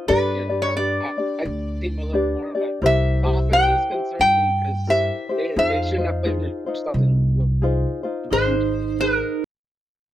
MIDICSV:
0, 0, Header, 1, 5, 480
1, 0, Start_track
1, 0, Tempo, 685714
1, 60, Time_signature, 4, 2, 24, 8
1, 6611, End_track
2, 0, Start_track
2, 0, Title_t, "Resonator guitar played with a steel bar"
2, 0, Program_c, 0, 25
2, 0, Note_on_c, 0, 75, 85
2, 58, Note_on_c, 0, 71, 88
2, 74, Note_off_c, 0, 75, 0
2, 431, Note_off_c, 0, 71, 0
2, 433, Note_on_c, 0, 73, 80
2, 533, Note_off_c, 0, 73, 0
2, 536, Note_on_c, 0, 74, 76
2, 1468, Note_off_c, 0, 74, 0
2, 2001, Note_on_c, 0, 76, 92
2, 2472, Note_on_c, 0, 79, 98
2, 2483, Note_off_c, 0, 76, 0
2, 2937, Note_off_c, 0, 79, 0
2, 2945, Note_on_c, 0, 79, 99
2, 3430, Note_on_c, 0, 76, 85
2, 3435, Note_off_c, 0, 79, 0
2, 3908, Note_off_c, 0, 76, 0
2, 3911, Note_on_c, 0, 77, 84
2, 5316, Note_off_c, 0, 77, 0
2, 5828, Note_on_c, 0, 72, 89
2, 6301, Note_off_c, 0, 72, 0
2, 6304, Note_on_c, 0, 70, 81
2, 6611, Note_off_c, 0, 70, 0
2, 6611, End_track
3, 0, Start_track
3, 0, Title_t, "Ukulele"
3, 0, Program_c, 1, 24
3, 55, Note_on_c, 1, 71, 75
3, 58, Note_on_c, 1, 62, 71
3, 59, Note_on_c, 1, 67, 74
3, 66, Note_on_c, 1, 74, 82
3, 338, Note_off_c, 1, 74, 0
3, 344, Note_off_c, 1, 67, 0
3, 345, Note_off_c, 1, 71, 0
3, 346, Note_on_c, 1, 74, 53
3, 347, Note_off_c, 1, 62, 0
3, 353, Note_on_c, 1, 67, 48
3, 358, Note_on_c, 1, 62, 42
3, 533, Note_off_c, 1, 62, 0
3, 536, Note_on_c, 1, 71, 52
3, 538, Note_off_c, 1, 67, 0
3, 538, Note_off_c, 1, 74, 0
3, 541, Note_on_c, 1, 62, 57
3, 547, Note_on_c, 1, 67, 57
3, 552, Note_on_c, 1, 74, 58
3, 816, Note_off_c, 1, 74, 0
3, 822, Note_off_c, 1, 67, 0
3, 825, Note_off_c, 1, 71, 0
3, 825, Note_on_c, 1, 74, 53
3, 828, Note_off_c, 1, 62, 0
3, 831, Note_on_c, 1, 67, 45
3, 836, Note_on_c, 1, 62, 42
3, 1485, Note_off_c, 1, 62, 0
3, 1490, Note_on_c, 1, 71, 63
3, 1494, Note_on_c, 1, 62, 67
3, 1497, Note_off_c, 1, 67, 0
3, 1497, Note_off_c, 1, 74, 0
3, 1499, Note_on_c, 1, 67, 69
3, 1504, Note_on_c, 1, 74, 71
3, 1774, Note_off_c, 1, 74, 0
3, 1780, Note_off_c, 1, 67, 0
3, 1781, Note_off_c, 1, 71, 0
3, 1782, Note_on_c, 1, 74, 57
3, 1783, Note_off_c, 1, 62, 0
3, 1788, Note_on_c, 1, 67, 49
3, 1797, Note_on_c, 1, 62, 49
3, 1972, Note_off_c, 1, 67, 0
3, 1973, Note_on_c, 1, 70, 81
3, 1974, Note_off_c, 1, 62, 0
3, 1976, Note_off_c, 1, 74, 0
3, 1977, Note_on_c, 1, 64, 77
3, 1981, Note_on_c, 1, 67, 77
3, 1982, Note_on_c, 1, 72, 84
3, 2256, Note_off_c, 1, 72, 0
3, 2263, Note_off_c, 1, 70, 0
3, 2264, Note_off_c, 1, 67, 0
3, 2265, Note_off_c, 1, 64, 0
3, 2265, Note_on_c, 1, 72, 60
3, 2273, Note_on_c, 1, 67, 55
3, 2282, Note_on_c, 1, 64, 44
3, 2452, Note_off_c, 1, 64, 0
3, 2452, Note_off_c, 1, 67, 0
3, 2455, Note_on_c, 1, 70, 57
3, 2457, Note_off_c, 1, 72, 0
3, 2461, Note_on_c, 1, 64, 55
3, 2462, Note_on_c, 1, 67, 64
3, 2469, Note_on_c, 1, 72, 66
3, 2734, Note_off_c, 1, 72, 0
3, 2743, Note_on_c, 1, 72, 49
3, 2744, Note_off_c, 1, 70, 0
3, 2745, Note_off_c, 1, 67, 0
3, 2747, Note_off_c, 1, 64, 0
3, 2753, Note_on_c, 1, 67, 47
3, 2758, Note_on_c, 1, 64, 38
3, 3409, Note_off_c, 1, 67, 0
3, 3410, Note_off_c, 1, 64, 0
3, 3411, Note_on_c, 1, 70, 59
3, 3418, Note_on_c, 1, 64, 52
3, 3423, Note_on_c, 1, 67, 61
3, 3424, Note_off_c, 1, 72, 0
3, 3427, Note_on_c, 1, 72, 67
3, 3696, Note_off_c, 1, 72, 0
3, 3702, Note_off_c, 1, 70, 0
3, 3704, Note_off_c, 1, 67, 0
3, 3705, Note_off_c, 1, 64, 0
3, 3705, Note_on_c, 1, 72, 54
3, 3713, Note_on_c, 1, 67, 44
3, 3718, Note_on_c, 1, 64, 41
3, 3892, Note_off_c, 1, 67, 0
3, 3895, Note_on_c, 1, 68, 71
3, 3897, Note_off_c, 1, 72, 0
3, 3899, Note_off_c, 1, 64, 0
3, 3899, Note_on_c, 1, 63, 77
3, 3902, Note_on_c, 1, 65, 73
3, 3906, Note_on_c, 1, 72, 82
3, 4178, Note_off_c, 1, 72, 0
3, 4184, Note_off_c, 1, 68, 0
3, 4186, Note_off_c, 1, 63, 0
3, 4187, Note_off_c, 1, 65, 0
3, 4187, Note_on_c, 1, 72, 56
3, 4194, Note_on_c, 1, 65, 46
3, 4200, Note_on_c, 1, 63, 47
3, 4374, Note_off_c, 1, 63, 0
3, 4374, Note_on_c, 1, 68, 52
3, 4375, Note_off_c, 1, 65, 0
3, 4378, Note_off_c, 1, 72, 0
3, 4383, Note_on_c, 1, 63, 61
3, 4383, Note_on_c, 1, 65, 54
3, 4390, Note_on_c, 1, 72, 59
3, 4656, Note_off_c, 1, 72, 0
3, 4661, Note_off_c, 1, 65, 0
3, 4663, Note_off_c, 1, 68, 0
3, 4664, Note_on_c, 1, 72, 52
3, 4668, Note_off_c, 1, 63, 0
3, 4669, Note_on_c, 1, 65, 49
3, 4677, Note_on_c, 1, 63, 43
3, 5332, Note_on_c, 1, 68, 64
3, 5334, Note_off_c, 1, 65, 0
3, 5336, Note_off_c, 1, 63, 0
3, 5339, Note_on_c, 1, 63, 64
3, 5342, Note_on_c, 1, 65, 65
3, 5344, Note_off_c, 1, 72, 0
3, 5347, Note_on_c, 1, 72, 67
3, 5614, Note_off_c, 1, 72, 0
3, 5622, Note_off_c, 1, 65, 0
3, 5622, Note_on_c, 1, 72, 50
3, 5623, Note_off_c, 1, 68, 0
3, 5626, Note_off_c, 1, 63, 0
3, 5630, Note_on_c, 1, 65, 46
3, 5636, Note_on_c, 1, 63, 41
3, 5813, Note_off_c, 1, 63, 0
3, 5816, Note_off_c, 1, 72, 0
3, 5818, Note_on_c, 1, 70, 72
3, 5820, Note_off_c, 1, 65, 0
3, 5821, Note_on_c, 1, 63, 74
3, 5823, Note_on_c, 1, 68, 81
3, 5826, Note_on_c, 1, 72, 75
3, 6290, Note_off_c, 1, 70, 0
3, 6298, Note_on_c, 1, 70, 56
3, 6300, Note_off_c, 1, 63, 0
3, 6303, Note_off_c, 1, 72, 0
3, 6303, Note_on_c, 1, 63, 60
3, 6306, Note_off_c, 1, 68, 0
3, 6308, Note_on_c, 1, 68, 53
3, 6310, Note_on_c, 1, 72, 56
3, 6611, Note_off_c, 1, 63, 0
3, 6611, Note_off_c, 1, 68, 0
3, 6611, Note_off_c, 1, 70, 0
3, 6611, Note_off_c, 1, 72, 0
3, 6611, End_track
4, 0, Start_track
4, 0, Title_t, "Vibraphone"
4, 0, Program_c, 2, 11
4, 5814, Note_on_c, 2, 63, 69
4, 6269, Note_off_c, 2, 63, 0
4, 6302, Note_on_c, 2, 63, 58
4, 6611, Note_off_c, 2, 63, 0
4, 6611, End_track
5, 0, Start_track
5, 0, Title_t, "Upright bass"
5, 0, Program_c, 3, 32
5, 65, Note_on_c, 3, 43, 83
5, 686, Note_off_c, 3, 43, 0
5, 1018, Note_on_c, 3, 38, 93
5, 1641, Note_off_c, 3, 38, 0
5, 1972, Note_on_c, 3, 36, 90
5, 2597, Note_off_c, 3, 36, 0
5, 2936, Note_on_c, 3, 43, 90
5, 3560, Note_off_c, 3, 43, 0
5, 3894, Note_on_c, 3, 41, 87
5, 4519, Note_off_c, 3, 41, 0
5, 4859, Note_on_c, 3, 36, 94
5, 5483, Note_off_c, 3, 36, 0
5, 5821, Note_on_c, 3, 32, 84
5, 6445, Note_off_c, 3, 32, 0
5, 6611, End_track
0, 0, End_of_file